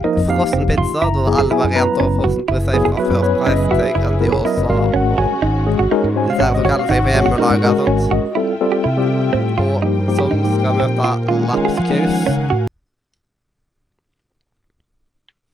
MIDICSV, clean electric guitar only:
0, 0, Header, 1, 2, 480
1, 0, Start_track
1, 0, Tempo, 488998
1, 1005, Time_signature, 6, 3, 24, 8
1, 12442, End_track
2, 0, Start_track
2, 0, Title_t, "Clean electric guitar"
2, 0, Program_c, 0, 27
2, 41, Note_on_c, 0, 63, 90
2, 254, Note_off_c, 0, 63, 0
2, 521, Note_on_c, 0, 60, 80
2, 735, Note_off_c, 0, 60, 0
2, 762, Note_on_c, 0, 65, 77
2, 976, Note_off_c, 0, 65, 0
2, 1000, Note_on_c, 0, 64, 85
2, 1214, Note_off_c, 0, 64, 0
2, 1360, Note_on_c, 0, 68, 69
2, 1469, Note_off_c, 0, 68, 0
2, 1481, Note_on_c, 0, 64, 77
2, 1696, Note_off_c, 0, 64, 0
2, 1962, Note_on_c, 0, 61, 82
2, 2176, Note_off_c, 0, 61, 0
2, 2199, Note_on_c, 0, 66, 77
2, 2415, Note_off_c, 0, 66, 0
2, 2438, Note_on_c, 0, 64, 90
2, 2654, Note_off_c, 0, 64, 0
2, 2800, Note_on_c, 0, 68, 73
2, 2909, Note_off_c, 0, 68, 0
2, 2919, Note_on_c, 0, 64, 82
2, 3135, Note_off_c, 0, 64, 0
2, 3401, Note_on_c, 0, 61, 89
2, 3616, Note_off_c, 0, 61, 0
2, 3641, Note_on_c, 0, 66, 76
2, 3856, Note_off_c, 0, 66, 0
2, 3879, Note_on_c, 0, 64, 85
2, 4095, Note_off_c, 0, 64, 0
2, 4245, Note_on_c, 0, 68, 73
2, 4352, Note_off_c, 0, 68, 0
2, 4368, Note_on_c, 0, 64, 88
2, 4580, Note_off_c, 0, 64, 0
2, 4845, Note_on_c, 0, 61, 86
2, 5058, Note_off_c, 0, 61, 0
2, 5084, Note_on_c, 0, 66, 78
2, 5297, Note_off_c, 0, 66, 0
2, 5323, Note_on_c, 0, 63, 94
2, 5536, Note_off_c, 0, 63, 0
2, 5685, Note_on_c, 0, 66, 67
2, 5792, Note_off_c, 0, 66, 0
2, 5805, Note_on_c, 0, 63, 89
2, 6018, Note_off_c, 0, 63, 0
2, 6283, Note_on_c, 0, 61, 90
2, 6496, Note_off_c, 0, 61, 0
2, 6525, Note_on_c, 0, 66, 82
2, 6737, Note_off_c, 0, 66, 0
2, 6763, Note_on_c, 0, 63, 94
2, 6976, Note_off_c, 0, 63, 0
2, 7125, Note_on_c, 0, 66, 76
2, 7231, Note_off_c, 0, 66, 0
2, 7245, Note_on_c, 0, 63, 94
2, 7457, Note_off_c, 0, 63, 0
2, 7725, Note_on_c, 0, 61, 89
2, 7937, Note_off_c, 0, 61, 0
2, 7964, Note_on_c, 0, 66, 85
2, 8176, Note_off_c, 0, 66, 0
2, 8199, Note_on_c, 0, 64, 82
2, 8413, Note_off_c, 0, 64, 0
2, 8557, Note_on_c, 0, 67, 64
2, 8666, Note_off_c, 0, 67, 0
2, 8677, Note_on_c, 0, 64, 76
2, 8892, Note_off_c, 0, 64, 0
2, 9157, Note_on_c, 0, 60, 81
2, 9372, Note_off_c, 0, 60, 0
2, 9401, Note_on_c, 0, 65, 80
2, 9614, Note_off_c, 0, 65, 0
2, 9642, Note_on_c, 0, 63, 84
2, 9854, Note_off_c, 0, 63, 0
2, 9999, Note_on_c, 0, 67, 72
2, 10106, Note_off_c, 0, 67, 0
2, 10119, Note_on_c, 0, 63, 82
2, 10332, Note_off_c, 0, 63, 0
2, 10599, Note_on_c, 0, 60, 73
2, 10812, Note_off_c, 0, 60, 0
2, 10839, Note_on_c, 0, 65, 81
2, 11052, Note_off_c, 0, 65, 0
2, 11078, Note_on_c, 0, 65, 83
2, 11291, Note_off_c, 0, 65, 0
2, 11436, Note_on_c, 0, 68, 73
2, 11544, Note_off_c, 0, 68, 0
2, 11558, Note_on_c, 0, 65, 81
2, 11771, Note_off_c, 0, 65, 0
2, 12039, Note_on_c, 0, 61, 90
2, 12251, Note_off_c, 0, 61, 0
2, 12272, Note_on_c, 0, 66, 79
2, 12442, Note_off_c, 0, 66, 0
2, 12442, End_track
0, 0, End_of_file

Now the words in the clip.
frossenpizza. Da er alle varianter av frossen pizza fra First Price til Grandiosa og disse her som kaller seg for hjemmelaga og sånt. Og som skal møte lapskaus.